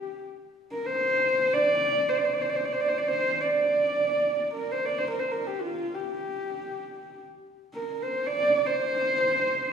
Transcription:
Already playing: G4
0.72 A#4
0.86 C5
1.53 D5
2.09 C5
2.18 D5
2.25 C5
2.33 D5
2.41 C5
2.49 D5
2.56 C5
2.65 D5
2.72 C5
2.81 D5
2.88 C5
2.98 D5
3.08 C5
3.41 D5
4.54 A#4
4.72 C5
4.86 D5
4.98 C5
5.10 A#4
5.19 C5
5.32 A#4
5.46 G4
5.61 F4
5.95 G4
7.74 A#4
8.03 C5
8.27 D5
8.65 C5

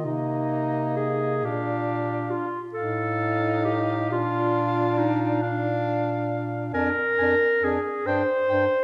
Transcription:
0.04 C3 A#3 D#4 D#5
0.96 G#4
1.43 A#2 D4 G4 F5
2.31 F4
2.73 A2 A4 F5
2.78 D#4
3.65 G4
4.10 A#2 D4 F4 F5
4.98 D#4
5.42 D4 F5
6.74 F2 D4 A#4 G#5
7.19 F2 D4 G#5
7.62 F2 D4 G#4 G#5
8.06 G2 D4 C5 G5
8.49 G2 D4 G5

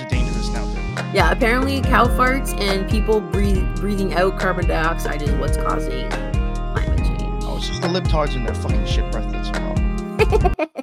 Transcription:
0.12 F1 G#2 C3 D#3 F3 G#3 G#4 F5 C6 D#6, kick, closed hi-hat, downlifter
0.33 G#3, closed hi-hat
0.55 D#4, closed hi-hat
0.76 F4 G4
0.87 C3
0.98 F3 F4, clap, closed hi-hat
1.19 F1 G#3 G#4, kick, closed hi-hat
1.41 F4 G4, closed hi-hat
1.62 F2 F4, cross-stick, closed hi-hat
1.69 closed hi-hat
1.77 closed hi-hat
1.83 F1 G#2 C3 D#3 F3 F4 C5, kick, closed hi-hat
2.05 F1 G#3, kick, closed hi-hat
2.26 D#4, closed hi-hat
2.48 F4
2.69 F3 D#4, clap, closed hi-hat
2.91 F1 G#3 G4, kick, closed hi-hat
3.12 F4, closed hi-hat
3.34 F1 F4, kick, cross-stick, closed hi-hat, open hi-hat
3.39 closed hi-hat
3.44 F1, kick, closed hi-hat
3.50 closed hi-hat
3.55 D#1 G2 A#2 D#3 G4 D#5 A#5 D#6, kick, closed hi-hat
3.76 G3, closed hi-hat
3.98 D#4, closed hi-hat
4.19 F4 D#5
4.41 D#3 D#4, clap, closed hi-hat
4.62 D#1 G3 G4, kick, closed hi-hat
4.84 F4 D#5, closed hi-hat
5.05 D#5, cross-stick, closed hi-hat
5.12 closed hi-hat
5.19 closed hi-hat
5.26 D#1 G2 A#2 D#3 D#4 A#4, kick, closed hi-hat
5.47 D#1 G3, kick, closed hi-hat
5.59 cross-stick
5.69 D#4, closed hi-hat
5.90 D#4 D#5
6.12 D#3 C#4 C5, clap, closed hi-hat
6.34 D#1 G3 F4 A#4, kick, closed hi-hat
6.55 D#5, closed hi-hat
6.76 D#1 D#4 D#5, kick, cross-stick, open hi-hat
6.87 D#2, kick
6.97 F1 G#2 C3 D#3 F3 G#3 G#4 F5 C6, kick, closed hi-hat
7.19 G#3, closed hi-hat
7.41 D#4, closed hi-hat
7.62 F4 G4
7.73 C3
7.83 F3 F4, clap, closed hi-hat
8.05 F1 G#3 G#4, kick, closed hi-hat
8.26 F4 G4, closed hi-hat
8.48 F2 F4, cross-stick, closed hi-hat
8.55 closed hi-hat
8.62 closed hi-hat
8.69 F1 G#2 C3 D#3 F3 F4 C5, kick, closed hi-hat
8.90 F1 G#3, kick, closed hi-hat
9.12 D#4, closed hi-hat
9.34 F4
9.55 F3 D#4, clap, closed hi-hat
9.76 F1 G#3 G4, kick, closed hi-hat
9.98 F4, closed hi-hat
10.19 F1 F4, kick, cross-stick, closed hi-hat, open hi-hat
10.25 closed hi-hat
10.30 F1, kick, closed hi-hat
10.35 closed hi-hat
10.40 D#1 G2 A#2 D#3 G4 D#5 A#5, kick, closed hi-hat

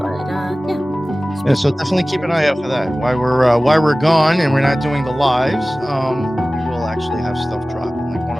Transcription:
Already playing: G2 D4 F#4 F#5 B5 C#6
0.05 D3 B5
0.19 F#5
0.30 D4
0.35 B5
0.50 F#4
0.64 D5
0.68 D4
0.80 F#4
0.90 D3
0.94 B5
1.09 G2 F#5
1.23 B5
1.28 D4
1.38 C#6
1.53 B5
1.69 D4 F#4
1.82 B5
1.87 D3
1.97 F#5
2.07 D4
2.11 B5
2.27 F#4
2.42 D5
2.46 D4
2.57 F#4
2.67 D3
2.72 B5
2.87 D2 F#5
3.01 A5
3.16 B5
3.31 A5
3.45 F#4
3.61 A5
3.67 A2
3.78 F#5
3.92 A5
4.08 F#4
4.21 E5
4.36 F#4
4.47 A2 A5
4.64 D2 F#5 E6 F#6
4.70 A6
4.81 A5
4.95 B5
5.09 A5
5.25 F#4
5.39 A5
5.46 A2
5.54 F#5
5.67 A5
5.82 F#4
5.96 E5
6.10 F#4
6.19 A2
6.23 A5
6.38 E2 F#5
6.53 G#5
6.65 A5
6.82 G#5
6.96 F#4
7.10 B2 G#5
7.25 F#5
7.40 G#5
7.54 F#4
7.69 E5
7.84 F#4
7.95 B2 G#5
8.15 E2 F#5
8.29 G#5

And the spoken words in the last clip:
But uh, yeah. Yeah, so definitely keep an eye out for that. While we're uh, while we're gone and we're not doing the lives, um, we will actually have stuff dropping. Like one